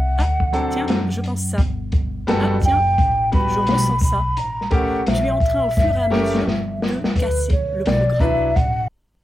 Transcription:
0.00 0.15 C2 medium
0.00 1.24 F#5 medium
0.19 0.89 D2 loud
0.19 closed hi-hat medium
0.40 kick medium
0.53 0.97 F#3 medium
0.53 0.97 C4 medium
0.53 0.97 D4 medium
0.53 0.97 A4 medium
0.53 closed hi-hat medium
0.88 1.55 F#2 medium
0.88 snare loud
0.88 closed hi-hat loud
1.24 closed hi-hat medium
1.58 2.24 G1 loud
1.58 kick loud
1.58 closed hi-hat medium
1.92 kick medium
1.92 closed hi-hat medium
2.27 2.94 F#1 medium
2.27 2.55 G3 medium
2.27 2.55 B3 medium
2.27 2.55 F#4 medium
2.27 2.55 A4 medium
2.27 snare loud
2.27 closed hi-hat medium
2.62 3.30 G5 loud
2.62 kick medium
2.62 open hi-hat soft
2.98 3.67 A1 loud
2.98 kick medium
2.98 closed hi-hat medium
3.31 3.85 G3 medium
3.31 3.85 B3 medium
3.31 3.85 F#4 medium
3.31 3.85 B4 medium
3.31 3.99 B5 loud
3.31 kick medium
3.31 closed hi-hat medium
3.66 4.37 B1 medium
3.66 snare loud
3.66 closed hi-hat loud
4.01 4.39 B5 loud
4.01 kick medium
4.01 closed hi-hat medium
4.37 5.03 A1 loud
4.37 4.72 A#5 medium
4.37 closed hi-hat medium
4.61 snare soft
4.71 4.98 A3 medium
4.71 4.99 C#4 medium
4.71 4.99 G4 medium
4.71 4.99 A#4 medium
4.71 5.10 F#5 medium
4.71 kick loud
4.71 closed hi-hat medium
5.06 5.73 A#1 medium
5.06 6.82 E5 medium
5.06 snare loud
5.06 closed hi-hat medium
5.40 kick medium
5.40 closed hi-hat medium
5.77 6.43 F#1 medium
5.77 kick medium
5.77 snare medium
6.10 6.38 A3 medium
6.10 6.38 C#4 medium
6.10 6.39 G4 medium
6.10 6.39 A#4 medium
6.10 snare medium
6.35 snare medium
6.47 7.01 G1 medium
6.47 snare medium
6.82 snare medium
7.04 muted upright bass stroke soft
7.04 snare medium
7.16 7.82 D2 loud
7.16 7.49 B4 medium
7.16 kick loud
7.16 closed hi-hat medium
7.50 7.88 C#5 medium
7.50 kick loud
7.50 closed hi-hat medium
7.86 8.52 B1 medium
7.86 8.22 D5 medium
7.86 snare loud
7.86 closed hi-hat medium
8.20 8.48 F#3 medium
8.20 8.48 D4 medium
8.20 8.48 E4 medium
8.20 8.48 B4 medium
8.20 8.57 E5 medium
8.20 kick medium
8.20 closed hi-hat medium
8.56 8.88 A1 medium
8.56 8.88 F#5 medium
8.56 kick medium
8.56 closed hi-hat medium

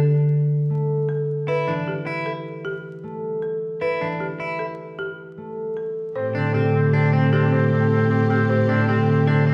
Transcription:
0.00 1.50 D3 medium
0.00 0.69 A3 medium
0.00 0.17 A4 medium
0.70 3.02 A3 medium
1.09 1.34 A4 medium
1.48 1.73 E4 medium
1.48 1.73 B4 medium
1.67 4.00 E3 medium
1.67 1.93 D4 medium
1.88 2.12 G4 medium
2.06 2.32 E4 medium
2.26 2.51 A4 medium
2.65 2.90 G4 medium
3.04 5.36 A3 medium
3.42 3.68 A4 soft
3.81 4.07 E4 medium
3.81 4.07 B4 medium
4.01 6.17 E3 medium
4.01 4.27 D4 soft
4.20 4.46 G4 soft
4.40 4.65 E4 medium
4.59 4.85 A4 soft
4.99 5.24 G4 medium
5.38 7.12 A3 medium
5.77 6.02 A4 soft
6.15 9.54 A2 medium
6.15 9.54 C4 medium
6.15 6.29 C4 soft
6.15 9.54 G4 medium
6.15 6.41 C5 medium
6.35 8.68 D3 medium
6.35 6.49 C4 soft
6.35 6.54 D4 medium
6.54 8.87 C3 medium
6.54 6.80 C4 medium
6.54 6.68 C4 soft
6.54 6.80 G4 medium
6.74 6.88 C4 medium
6.93 7.07 C4 soft
6.93 7.13 D4 medium
6.93 7.19 A4 medium
7.13 7.70 A3 medium
7.13 7.32 C4 medium
7.13 7.27 C4 medium
7.33 7.46 C4 medium
7.33 7.58 D4 medium
7.33 7.58 G4 medium
7.52 7.66 C4 medium
7.52 7.77 C5 medium
7.71 9.45 A3 medium
7.71 7.85 C4 medium
7.91 8.05 C4 medium
8.11 8.24 C4 medium
8.11 8.36 A4 soft
8.30 8.43 C4 medium
8.30 9.54 C4 medium
8.30 8.55 G4 medium
8.49 8.63 C4 medium
8.49 8.75 C5 medium
8.69 9.54 D3 medium
8.69 8.82 C4 medium
8.69 8.88 D4 medium
8.88 9.54 C3 medium
8.88 9.02 C4 medium
8.88 9.14 C4 medium
8.88 9.14 G4 medium
9.08 9.21 C4 medium
9.27 9.41 C4 medium
9.27 9.47 D4 medium
9.27 9.53 A4 medium
9.46 9.54 A3 medium
9.46 9.54 C4 medium

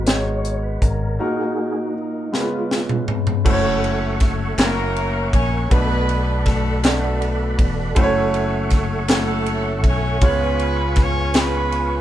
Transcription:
0.00 0.79 G#1 medium
0.00 1.22 G#2 medium
0.00 0.06 G#3 medium
0.00 0.07 B3 medium
0.00 0.07 D#4 medium
0.00 0.07 F#4 medium
0.00 1.21 A#4 medium
0.06 0.79 G#3 medium
0.06 0.80 B3 medium
0.06 0.80 D#4 medium
0.06 0.80 F#4 medium
0.06 0.59 C#5 medium
0.06 0.80 C#5 medium
0.06 snare loud
0.06 closed hi-hat medium
0.45 closed hi-hat soft
0.63 0.83 B4 medium
0.82 1.17 G#1 medium
0.82 1.21 A#4 medium
0.82 kick medium
0.82 closed hi-hat medium
1.19 2.29 A#2 medium
1.19 2.29 A#3 medium
1.19 1.92 D#4 medium
1.19 1.94 D#4 soft
1.19 1.93 F#4 medium
1.19 1.75 F#4 medium
1.19 1.79 G#4 medium
1.19 1.93 A#4 medium
1.77 1.94 F#4 medium
1.96 2.34 D#4 medium
2.32 3.42 C#3 medium
2.32 3.05 G#3 medium
2.32 3.41 G#3 medium
2.32 3.05 B3 medium
2.32 3.42 B3 medium
2.32 3.06 C#4 medium
2.32 3.06 F4 medium
2.32 3.05 F4 medium
2.32 2.40 A#4 medium
2.32 snare medium
2.40 3.09 B4 medium
2.71 snare medium
2.89 mid tom medium
3.08 floor tom medium
3.27 floor tom medium
3.45 4.55 F#1 loud
3.45 4.18 A3 loud
3.45 4.18 C#4 medium
3.45 4.18 E4 medium
3.45 4.18 F#4 medium
3.45 4.57 A4 medium
3.45 3.52 C5 medium
3.45 5.69 E5 medium
3.45 5.69 F#5 medium
3.45 4.56 C#6 medium
3.45 kick loud
3.45 crash loud
3.53 4.22 C#5 loud
3.84 ride soft
4.20 kick medium
4.20 snare soft
4.20 ride medium
4.57 5.29 F#1 loud
4.57 4.65 A3 medium
4.57 5.30 A#3 medium
4.57 5.31 C#4 medium
4.57 5.33 C#4 medium
4.57 5.31 E4 medium
4.57 5.67 E4 medium
4.57 5.31 F#4 medium
4.57 5.69 A#4 medium
4.57 5.30 A#4 loud
4.57 5.31 C#5 medium
4.57 5.70 C#6 medium
4.57 snare loud
4.57 clap medium
4.57 ride medium
4.64 5.34 A#3 medium
4.96 ride soft
5.33 5.68 A#1 medium
5.33 5.68 C#4 medium
5.33 5.68 C#5 loud
5.33 kick medium
5.33 ride medium
5.70 7.55 B1 medium
5.70 6.80 B2 medium
5.70 6.43 A3 medium
5.70 6.43 B3 medium
5.70 6.42 B3 loud
5.70 6.44 D4 medium
5.70 6.81 D4 medium
5.70 6.44 F#4 medium
5.70 6.81 F#4 medium
5.70 10.18 A4 medium
5.70 6.42 B4 loud
5.70 6.44 B4 medium
5.70 7.94 D5 medium
5.70 10.18 F#5 medium
5.70 7.94 B5 medium
5.70 kick loud
5.70 ride medium
6.09 ride soft
6.45 6.81 A3 medium
6.45 6.81 A4 medium
6.45 kick medium
6.45 snare soft
6.45 ride medium
6.83 7.64 A3 medium
6.83 7.56 A3 medium
6.83 7.56 B3 medium
6.83 7.56 D4 medium
6.83 7.93 D4 medium
6.83 7.56 F#4 medium
6.83 7.93 F#4 medium
6.83 7.64 A4 medium
6.83 7.57 D5 medium
6.83 snare loud
6.83 clap medium
6.83 ride medium
7.22 ride soft
7.59 7.93 E1 loud
7.59 kick medium
7.59 ride medium
7.95 9.84 F#1 loud
7.95 8.68 A3 loud
7.95 8.69 C#4 medium
7.95 8.69 E4 loud
7.95 8.69 F#4 medium
7.95 8.03 C5 medium
7.95 10.20 E5 medium
7.95 10.20 C#6 medium
7.95 kick loud
7.95 ride medium
8.03 8.72 C#5 loud
8.34 ride soft
8.70 kick medium
8.70 snare soft
8.70 ride medium
9.08 9.81 A3 medium
9.08 9.81 C#4 medium
9.08 9.86 C#4 medium
9.08 9.82 E4 medium
9.08 10.18 E4 medium
9.08 9.82 F#4 medium
9.08 9.81 A4 loud
9.08 9.82 C#5 medium
9.08 snare loud
9.08 clap medium
9.08 ride medium
9.46 ride soft
9.84 10.18 B1 loud
9.84 10.23 C#4 loud
9.84 10.23 C#5 loud
9.84 kick medium
9.84 ride medium
10.21 12.00 C#2 loud
10.21 11.31 C#3 medium
10.21 10.94 B3 medium
10.21 10.98 B3 loud
10.21 10.94 C#4 medium
10.21 10.94 F4 medium
10.21 11.31 F4 medium
10.21 10.95 G#4 medium
10.21 11.31 G#4 medium
10.21 12.00 B4 medium
10.21 10.98 B4 loud
10.21 10.95 C#5 loud
10.21 12.00 F5 medium
10.21 12.00 G#5 medium
10.21 12.00 C#6 medium
10.21 kick loud
10.21 ride medium
10.60 ride soft
10.96 kick loud
10.96 snare soft
10.96 ride medium
11.01 11.36 C#4 medium
11.01 11.36 C#5 loud
11.34 12.00 B3 medium
11.34 12.00 C#4 medium
11.34 12.00 F4 medium
11.34 12.00 G#4 medium
11.34 12.00 B4 medium
11.34 snare loud
11.34 clap medium
11.34 ride medium
11.72 ride soft

